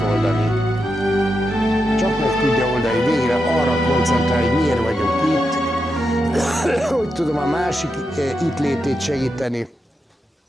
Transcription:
Already playing: A1 E3 F#3 B3 E4 E5 F#5
0.46 F#3 F#4 F#5
0.79 G1 G3 D4 G4 G5
1.50 A3 A4 A5
1.84 A3 C#4 A4 A5
2.20 B3
2.55 A3
2.87 E2 G3 B3 B4 G5 B5
4.94 E2 F#3 A#3 C#4 C#5 F#5 C#6
5.30 A#3
5.64 B3
5.96 F#3 A#3 C#4 A#4 F#5 A#5
6.99 D2 B3 F#5
7.34 F#3 F#4 F#5
7.69 E3 E4 E5
7.87 G3 G4 G5
8.06 F#2 E3 F#3 A#3 F#4 E5 F#5
8.61 A#3 A#4 A#5
8.80 G3 G4 G5
9.19 B1 B2 D3 B3 D4 B4 D5

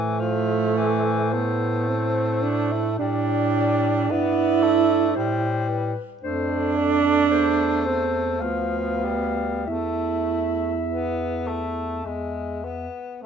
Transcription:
Already playing: A2 E3 A3 C5
0.20 F3
0.77 E3
1.33 A3 B3
1.88 C4
2.42 D4
2.72 E4
2.98 A2 G3 D4 D5
4.08 G2 B3 E4 D5
4.63 A3
5.15 A2 G3 C5
5.68 B4
6.23 F2 A3 D4 C5
6.77 D5
7.31 E2 C5
7.84 C4 C5
8.39 D2 F3 B3 F5
9.05 G3
9.66 E2 A3 E4 E5
10.88 B3
11.47 A3
12.03 E2 G#3 E5
12.64 B3
13.22 A3

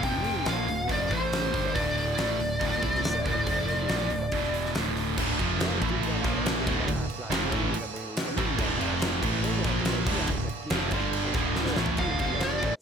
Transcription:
0.03 F1 F2 C3 F3 G5, kick, open hi-hat
0.24 open hi-hat
0.46 A#1 A#2 F3 A#3 F5, snare, open hi-hat
0.67 D1 D2 A2, open hi-hat
0.89 F1 F2 C3 F3 D5, kick, open hi-hat
1.11 A1 A2 E3 A3 C5, kick, open hi-hat
1.33 snare, open hi-hat
1.54 G1 G2 D3 G3, kick, open hi-hat
1.74 D1 D2 A2 D3 D5, kick, open hi-hat
1.96 D5, open hi-hat
2.18 A1 A2 E3 A3, snare, open hi-hat
2.39 D1 D2 A2, open hi-hat
2.61 D1 D2 A2 D3, kick, open hi-hat
2.72 snare
2.82 C2 C3 G3 C4, kick, open hi-hat
2.95 snare
3.05 D1 D2 A2, snare, open hi-hat
3.25 D1 D2 A2 D3, kick, open hi-hat
3.46 F1 F2 C3 F3, kick, open hi-hat
3.68 open hi-hat
3.89 A#1 A#2 F3 A#3, snare, open hi-hat
4.10 D1 D2 A2, open hi-hat
4.32 E1 E2 B2 E3, kick, open hi-hat
4.43 snare
4.54 open hi-hat
4.65 snare
4.75 D1 D2 A2 D3, snare, open hi-hat
4.97 open hi-hat
5.17 D1 D2 A2 D3, kick, crash
5.39 F1 F2 C3 F3, kick, crash
5.60 snare, crash
5.81 A1 A2 E3 A3, kick, crash
6.03 crash
6.24 A#1 A#2 F3 A#3, kick, snare, crash
6.46 snare, crash
6.66 D1 D2 A2 D3, kick, crash
6.87 D1 D2 A2, kick, crash
7.10 crash
7.30 F1 F2 C3 F3, snare, crash
7.52 A1 A2 E3 A3, kick, crash
7.74 crash
7.96 crash
8.17 snare, crash
8.37 A1 A2 E3 A3, kick, crash
8.59 D1 D2 A2 D3, kick, crash
8.78 F1 F2 C3 F3, crash
9.02 snare, crash
9.23 A1 A2 E3 A3, kick, crash
9.44 crash
9.64 A#1 A#2 F3 A#3, kick, snare, crash
9.85 snare, crash
10.06 D1 D2 A2 D3, kick, crash
10.27 D1 D2 A2, kick, crash
10.49 crash
10.70 F1 F2 C3 F3, snare, crash
10.91 G1 G2 D3 G3, kick, crash
11.13 crash
11.34 D1 D2 A2 D3, kick, snare, crash
11.56 snare
11.66 snare
11.76 A1 A2 E3 A3, snare
11.86 floor tom
11.97 D1 D2 A2 D3 F5, kick, crash
12.19 F1 F2 C3 F3, kick, crash
12.40 D5, snare, crash
12.63 A1 A2 E3 A3, kick, crash

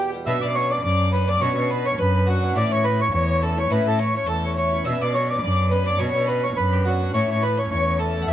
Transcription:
Already playing: E2 B2 E3 G4
0.00 G3 B3 G4
0.13 G3 B3 G4
0.26 B2 F#3 B3 C#4 D4 E5
0.41 B2 D5
0.55 F#3 B3 C#4 D4 C#5
0.70 B3 C#4 D4 D5
0.84 F#2 D5
1.12 F#3 B3 C#4 D4 B4
1.27 B3 C#4 D4 D5
1.41 B2 F#3 B3 C#4 D4 C#5
1.57 B2 C#5
1.70 F#3 B3 C#4 D4 B4
1.85 B3 C#4 D4 C#5
1.98 F#2 B4
2.27 F#3 B3 C#4 D4 F#4
2.42 B3 C#4 D4
2.53 A2 E3 A3 C#4 D5 E5
2.57 E4 D5
2.71 A2 C#5
2.84 E3 A3 C#4 E4 B4
3.00 A3 C#4 E4 C#5
3.13 E2 C#5
3.42 E3 A3 C#4 E4 A4
3.57 A3 C#4 E4 C#5
3.67 A2 B4 C#5
3.71 E3 A3 C#4 E4 B4
3.86 A2 A4
3.99 E3 A3 C#4 E4 C#5
4.14 A3 C#4 E4 C#5
4.27 E2 A4
4.45 C#5
4.56 E3 A3 C#4 E4 C#5
4.72 A3 C#4 E4
4.85 B2 F#3 B3 C#4 D4 E5
5.01 B2 D5
5.13 F#3 B3 C#4 D4 C#5
5.29 B3 C#4 D4 D5
5.41 F#2 D5
5.70 F#3 B3 C#4 D4 B4
5.86 B3 C#4 D4 D5
5.98 B2 F#3 B3 C#4 D4 C#5
6.13 B2 C#5
6.27 F#3 B3 C#4 D4 B4
6.43 B3 C#4 D4 C#5
6.56 F#2 B4
6.72 G4
6.85 F#3 B3 C#4 D4 F#4
7.00 B3 C#4 D4
7.13 A2 E3 A3 C#4 E4 C#5
7.29 A2 C#5
7.42 E3 A3 C#4 E4 B4
7.57 A3 C#4 E4 C#5
7.71 E2 C#5
7.99 E3 A3 C#4 E4 A4
8.14 A3 C#4 E4
8.22 F#5
8.28 E2 E3 G3 E5

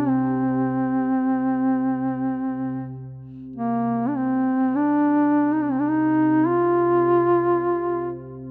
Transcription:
Already playing: C3
0.08 C4
3.56 C3 A#3
4.08 D4
4.16 C4
4.75 D4
5.53 D#4
5.62 D4
5.71 C4
5.80 D4
5.89 D#4
6.47 F4

